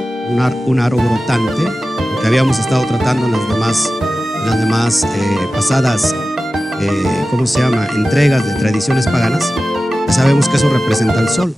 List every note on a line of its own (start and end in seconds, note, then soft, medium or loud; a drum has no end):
0.00 0.30 G3 medium
0.00 0.31 A#3 medium
0.00 0.32 D4 medium
0.00 0.32 G4 medium
0.00 0.65 G5 medium
0.31 0.47 G3 soft
0.31 0.47 A#3 medium
0.31 0.46 D4 soft
0.31 0.46 G4 medium
0.47 0.83 G3 medium
0.47 0.82 A#3 medium
0.47 0.81 D4 medium
0.47 0.80 G4 medium
0.81 0.98 A#3 soft
0.81 0.98 D4 soft
0.81 0.98 G4 soft
0.97 1.15 D2 medium
0.97 1.16 A2 medium
0.97 1.16 D3 medium
0.97 1.16 A3 medium
0.97 1.14 D4 medium
0.97 1.14 F4 medium
0.97 1.16 A4 medium
0.97 1.15 A4 medium
0.97 1.18 A5 loud
0.97 bodhran medium
1.07 bodhran soft
1.15 1.30 D3 soft
1.15 1.31 A3 soft
1.15 1.32 D4 soft
1.15 1.32 F4 medium
1.15 1.32 A#4 medium
1.15 1.31 A#4 medium
1.15 1.35 A#5 medium
1.31 1.47 D3 medium
1.31 1.46 A3 medium
1.31 1.46 D4 medium
1.31 1.45 F4 medium
1.31 1.49 C5 medium
1.31 1.47 C5 medium
1.31 1.48 C6 medium
1.31 bodhran soft
1.46 1.67 D2 medium
1.46 1.67 A2 medium
1.46 1.63 D3 medium
1.46 1.65 A3 medium
1.46 1.66 D4 medium
1.46 1.66 F4 medium
1.46 1.65 D5 medium
1.46 1.67 D5 medium
1.46 1.54 F6 loud
1.46 bodhran medium
1.53 1.69 D6 loud
1.65 1.82 D3 soft
1.65 1.82 A3 medium
1.65 1.81 D4 medium
1.65 1.80 F4 medium
1.65 1.81 F5 medium
1.65 1.84 F6 loud
1.65 bodhran medium
1.81 1.97 D3 medium
1.81 1.98 A3 soft
1.81 1.98 D4 medium
1.81 1.98 F4 soft
1.81 1.97 D5 medium
1.81 1.99 D5 medium
1.81 2.01 D6 medium
1.81 bodhran medium
1.97 2.16 C3 medium
1.97 2.17 D#3 medium
1.97 2.17 G3 medium
1.97 2.16 C4 medium
1.97 2.14 D#4 medium
1.97 2.17 C5 medium
1.97 2.32 C5 medium
1.97 2.19 C6 loud
1.97 bodhran medium
2.15 2.32 G3 soft
2.15 2.33 C4 soft
2.15 2.33 D#4 medium
2.15 2.34 D5 medium
2.15 2.36 D6 loud
2.31 2.48 D#3 medium
2.31 2.48 G3 medium
2.31 2.48 C4 medium
2.31 2.47 D#4 medium
2.31 2.50 C5 medium
2.31 2.48 C5 medium
2.31 bodhran soft
2.35 2.52 C6 medium
2.48 2.68 C3 medium
2.48 2.66 D#3 medium
2.48 2.67 G3 medium
2.48 2.68 C4 medium
2.48 2.67 D#4 medium
2.48 2.97 G4 medium
2.48 3.02 G4 medium
2.48 3.02 G5 loud
2.48 bodhran medium
2.67 2.83 D#3 medium
2.67 2.84 G3 medium
2.67 2.83 C4 medium
2.67 2.81 D#4 medium
2.67 bodhran medium
2.83 3.01 G3 soft
2.83 3.00 C4 soft
2.83 2.99 D#4 soft
2.83 bodhran medium
2.99 3.18 D2 medium
2.99 3.18 A2 medium
2.99 3.19 D3 medium
2.99 3.19 A3 medium
2.99 3.17 D4 loud
2.99 3.16 F4 medium
2.99 3.17 A4 medium
2.99 3.19 A5 loud
2.99 bodhran medium
3.17 3.32 D3 soft
3.17 3.33 A3 soft
3.17 3.34 D4 soft
3.17 3.34 F4 soft
3.17 3.51 A#4 medium
3.17 3.35 A#4 medium
3.17 3.36 A#5 loud
3.33 3.49 D3 medium
3.33 3.49 A3 medium
3.33 3.48 D4 medium
3.33 3.47 F4 medium
3.33 3.51 C5 medium
3.33 3.52 C6 medium
3.33 bodhran medium
3.49 3.69 D2 medium
3.49 3.69 A2 medium
3.49 3.66 D3 medium
3.49 3.67 A3 medium
3.49 3.68 D4 medium
3.49 3.68 F4 medium
3.49 3.82 D5 medium
3.49 3.84 D5 medium
3.49 4.01 D6 loud
3.49 bodhran medium
3.67 3.84 D3 medium
3.67 3.85 A3 medium
3.67 3.84 D4 medium
3.67 3.82 F4 medium
3.67 bodhran medium
3.83 4.00 D3 soft
3.83 4.00 A3 medium
3.83 4.01 D4 soft
3.83 4.00 F4 medium
3.83 3.99 D5 medium
3.83 4.01 D5 medium
3.83 bodhran medium
3.99 4.18 C3 medium
3.99 4.19 D#3 medium
3.99 4.19 G3 medium
3.99 4.18 C4 medium
3.99 4.16 D#4 medium
3.99 4.36 D#5 medium
3.99 4.48 D#5 medium
3.99 4.54 D#6 loud
3.99 bodhran medium
4.17 4.34 G3 soft
4.17 4.35 C4 soft
4.17 4.34 D#4 medium
4.33 4.51 D#3 medium
4.33 4.51 G3 medium
4.33 4.50 C4 medium
4.33 4.50 D#4 medium
4.33 4.51 F5 medium
4.50 4.70 C3 medium
4.50 4.67 D#3 medium
4.50 4.69 G3 medium
4.50 4.70 C4 medium
4.50 4.70 D#4 medium
4.50 4.87 G5 medium
4.50 4.99 G5 medium
4.50 4.80 G6 loud
4.50 bodhran medium
4.68 4.85 D#3 medium
4.68 4.86 G3 medium
4.68 4.86 C4 medium
4.68 4.84 D#4 medium
4.68 bodhran medium
4.85 5.02 G3 soft
4.85 5.03 C4 soft
4.85 5.02 D#4 medium
4.85 5.01 A#4 medium
4.85 bodhran medium
5.01 5.20 D2 medium
5.01 5.20 A2 medium
5.01 5.21 D3 medium
5.01 5.20 A3 loud
5.01 5.19 D4 medium
5.01 5.18 F4 loud
5.01 5.21 A4 medium
5.01 5.19 A4 medium
5.01 5.22 A5 loud
5.01 bodhran medium
5.12 bodhran soft
5.19 5.34 D3 soft
5.19 5.36 A3 soft
5.19 5.37 D4 soft
5.19 5.36 F4 medium
5.19 5.37 A#4 medium
5.19 5.36 A#4 medium
5.19 5.38 A#5 medium
5.36 5.52 D3 medium
5.36 5.52 A3 medium
5.36 5.51 D4 medium
5.36 5.51 F4 medium
5.36 5.43 C5 medium
5.36 5.51 C5 medium
5.36 5.52 C6 medium
5.36 bodhran medium
5.52 5.72 D2 medium
5.52 5.71 A2 medium
5.52 5.68 D3 medium
5.52 5.69 A3 medium
5.52 5.70 D4 medium
5.52 5.71 F4 medium
5.52 5.85 D5 medium
5.52 5.70 D5 medium
5.52 5.73 D6 loud
5.52 bodhran medium
5.69 5.86 D3 medium
5.69 5.87 A3 medium
5.69 5.86 D4 medium
5.69 5.84 F4 medium
5.69 5.86 F5 medium
5.69 5.89 F6 medium
5.69 bodhran medium
5.85 6.03 D3 soft
5.85 6.03 A3 soft
5.85 6.03 D4 soft
5.85 6.03 F4 medium
5.85 6.02 D5 medium
5.85 6.03 D5 medium
5.85 6.05 D6 medium
5.85 bodhran medium
6.02 6.21 C3 medium
6.02 6.21 D#3 medium
6.02 6.21 G3 medium
6.02 6.21 C4 loud
6.02 6.19 D#4 medium
6.02 6.35 D#5 medium
6.02 6.37 D#6 loud
6.02 bodhran medium
6.20 6.36 G3 medium
6.20 6.37 C4 soft
6.20 6.37 D#4 soft
6.36 6.53 D#3 medium
6.36 6.54 G3 medium
6.36 6.53 C4 medium
6.36 6.52 D#4 medium
6.36 6.52 F5 medium
6.36 6.53 F5 medium
6.36 6.53 F6 loud
6.36 bodhran medium
6.53 6.73 C3 medium
6.53 6.70 D#3 medium
6.53 6.72 G3 medium
6.53 6.72 C4 medium
6.53 6.72 D#4 medium
6.53 6.71 G5 medium
6.53 6.90 G5 medium
6.53 6.75 G6 loud
6.53 bodhran medium
6.71 6.88 D#3 medium
6.71 6.89 G3 medium
6.71 6.89 C4 medium
6.71 6.86 D#4 medium
6.71 6.89 F5 medium
6.71 6.89 F6 medium
6.71 bodhran medium
6.87 7.05 G3 soft
6.87 7.05 C4 soft
6.87 7.04 D#4 medium
6.87 7.05 D#5 medium
6.87 7.03 D#5 medium
6.87 7.04 D#6 medium
6.87 bodhran medium
7.04 7.23 D2 medium
7.04 7.23 A2 medium
7.04 7.23 D3 medium
7.04 7.23 A3 loud
7.04 7.23 D4 medium
7.04 7.21 F4 medium
7.04 7.23 A4 medium
7.04 7.24 A5 loud
7.04 bodhran medium
7.14 bodhran soft
7.22 7.39 A3 soft
7.22 7.40 D4 soft
7.22 7.39 F4 medium
7.22 7.37 A#4 medium
7.22 7.38 A#4 medium
7.22 7.39 A#5 loud
7.26 7.38 D3 soft
7.39 7.55 D3 medium
7.39 7.55 A3 medium
7.39 7.54 D4 medium
7.39 7.54 F4 medium
7.39 bodhran medium
7.55 7.74 D2 medium
7.55 7.74 A2 medium
7.55 7.71 D3 medium
7.55 7.73 A3 medium
7.55 7.73 D4 medium
7.55 7.73 F4 medium
7.55 7.74 D5 medium
7.55 7.72 D5 medium
7.55 7.75 D6 loud
7.55 bodhran medium
7.72 7.89 D3 medium
7.72 7.90 A3 soft
7.72 7.89 D4 medium
7.72 7.87 F4 medium
7.72 8.06 F5 medium
7.72 8.03 F5 medium
7.72 7.78 G6 medium
7.72 bodhran medium
7.77 8.05 F6 medium
7.88 8.04 D3 soft
7.88 8.04 A3 soft
7.88 8.04 D4 medium
7.88 8.05 F4 medium
7.88 bodhran medium
8.04 8.23 G3 medium
8.04 8.23 A#3 medium
8.04 8.23 D4 loud
8.04 8.21 G4 medium
8.04 8.86 G5 medium
8.04 8.63 G6 loud
8.04 bodhran medium
8.15 bodhran soft
8.22 8.39 A#3 soft
8.22 8.40 D4 medium
8.22 8.39 G4 medium
8.38 8.55 G3 medium
8.38 8.55 A#3 medium
8.38 8.55 D4 medium
8.38 8.54 G4 medium
8.38 bodhran medium
8.55 8.72 G3 medium
8.55 8.73 A#3 medium
8.55 8.74 D4 medium
8.55 8.74 G4 medium
8.55 bodhran medium
8.73 8.90 G3 medium
8.73 8.90 A#3 medium
8.73 8.90 D4 medium
8.73 8.88 G4 medium
8.73 bodhran medium
8.89 9.07 D4 soft
8.89 9.06 G4 medium
8.89 9.05 G5 medium
8.89 9.06 G5 medium
8.89 9.06 G6 loud
8.89 bodhran medium
8.93 9.07 A#3 medium
9.06 9.39 F3 medium
9.06 9.42 A3 medium
9.06 9.40 C4 medium
9.06 9.42 F4 loud
9.06 9.42 F5 medium
9.06 9.39 F5 loud
9.06 9.40 F6 loud
9.06 9.11 G6 loud
9.06 bodhran loud
9.24 bodhran medium
9.40 9.57 F3 medium
9.40 9.55 A3 medium
9.40 9.56 C4 medium
9.40 9.54 F4 medium
9.40 9.58 D5 medium
9.40 9.56 D5 medium
9.40 9.58 D6 loud
9.40 bodhran medium
9.56 9.92 F3 medium
9.56 9.92 A3 medium
9.56 9.92 C4 medium
9.56 9.90 F4 medium
9.56 9.76 C5 medium
9.56 9.75 C5 medium
9.56 9.76 C6 loud
9.56 bodhran loud
9.75 9.92 A#4 medium
9.75 9.90 A#4 medium
9.75 9.91 A#5 loud
9.75 bodhran soft
9.91 10.08 A3 medium
9.91 10.07 C4 medium
9.91 10.07 F4 medium
9.91 10.06 A4 medium
9.91 10.07 A4 medium
9.91 10.06 A5 medium
9.91 bodhran medium
10.07 10.41 F3 medium
10.07 10.43 A3 medium
10.07 10.42 C4 loud
10.07 10.43 F4 loud
10.07 10.26 A4 medium
10.07 10.26 A5 loud
10.07 bodhran medium
10.25 10.42 A#4 medium
10.25 10.41 A#5 loud
10.25 bodhran medium
10.41 10.58 F3 medium
10.41 10.58 A3 medium
10.41 10.58 C4 medium
10.41 10.57 C5 medium
10.41 10.56 C5 loud
10.41 10.56 C6 loud
10.41 bodhran medium
10.45 10.57 F4 medium
10.57 10.94 F3 medium
10.57 10.93 A3 medium
10.57 10.93 C4 medium
10.57 10.91 F4 medium
10.57 10.93 C5 medium
10.57 10.93 C6 loud
10.57 bodhran medium
10.77 bodhran soft
10.91 11.09 A3 medium
10.91 11.08 F4 medium
10.91 11.09 G5 medium
10.91 11.08 G5 medium
10.91 11.09 G6 loud
10.91 bodhran medium
10.96 11.10 C4 medium
11.08 11.43 G2 medium
11.08 11.43 D3 loud
11.08 11.42 G3 loud
11.08 11.44 A3 loud
11.08 11.43 A#3 loud
11.08 11.44 D4 loud
11.08 11.43 F5 loud
11.08 11.41 F5 medium
11.08 11.41 F6 loud
11.08 bodhran medium
11.27 bodhran medium
11.40 11.44 D#6 medium